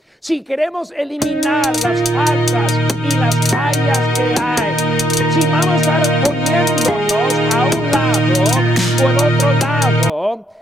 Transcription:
1.22 A#2 D#3 D#4 A#4, kick, closed hi-hat
1.43 closed hi-hat
1.48 A#4
1.64 closed hi-hat
1.74 closed hi-hat
1.78 closed hi-hat
1.81 F4, closed hi-hat
2.04 D#5, closed hi-hat
2.27 closed hi-hat
2.48 closed hi-hat
2.69 closed hi-hat
2.90 kick, closed hi-hat
3.11 closed hi-hat
3.32 closed hi-hat
3.42 closed hi-hat
3.46 closed hi-hat
3.49 F#4, kick, closed hi-hat
3.73 closed hi-hat
3.94 closed hi-hat
4.15 closed hi-hat
4.36 kick, closed hi-hat
4.57 F4 A#4, kick, closed hi-hat
4.78 closed hi-hat
4.99 closed hi-hat
5.10 closed hi-hat
5.13 closed hi-hat
5.17 A#4, closed hi-hat
5.41 closed hi-hat
5.62 closed hi-hat
5.83 closed hi-hat
6.04 closed hi-hat
6.25 kick, closed hi-hat
6.46 closed hi-hat
6.67 closed hi-hat
6.78 closed hi-hat
6.81 closed hi-hat
6.85 G#4, kick, closed hi-hat
7.09 closed hi-hat
7.30 closed hi-hat
7.51 closed hi-hat
7.72 kick, closed hi-hat
7.93 D#4 A#4, kick, closed hi-hat
8.14 closed hi-hat
8.35 closed hi-hat
8.46 closed hi-hat
8.49 closed hi-hat
8.53 F4, closed hi-hat
8.77 snare, closed hi-hat
8.98 closed hi-hat
9.19 closed hi-hat
9.40 closed hi-hat
9.61 kick, closed hi-hat
9.82 closed hi-hat
10.03 closed hi-hat

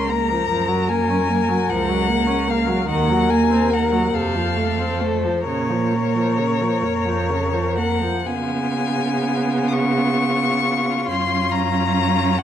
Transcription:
Already playing: C#2 C#4 A#4
0.08 A#3 A#5
0.29 F3
0.49 F#2 F3
0.68 F#3
0.88 A#3 G#5
1.10 C#4
1.29 A#3
1.49 F#3
1.69 C#2 F3 F#5
1.89 F#3
2.08 A#3
2.27 C#4
2.48 A#3 F5
2.67 F#3
2.87 D#2 D#3 A#4 F#5
3.09 F#3
3.29 A#3 G#5
3.50 C4
3.70 A#3 F#5
3.92 F#3
4.12 F2 C3 A4 F5
4.35 F3
4.56 A3
4.78 C4
5.01 A3 C5
5.24 F3
5.46 A#2 C#3 A#4 C#5
5.70 F3
5.92 A#3
6.15 F3
6.38 C#3
6.61 F3
6.83 F2 A#3
7.05 F3
7.29 C#3
7.53 F3
7.76 A#3 F#5
8.01 F3
8.25 C#3 B3 F4 G#5
9.68 D#6
9.73 C#6
11.08 F#2 C#4 C6
11.51 A#5
12.38 F#5

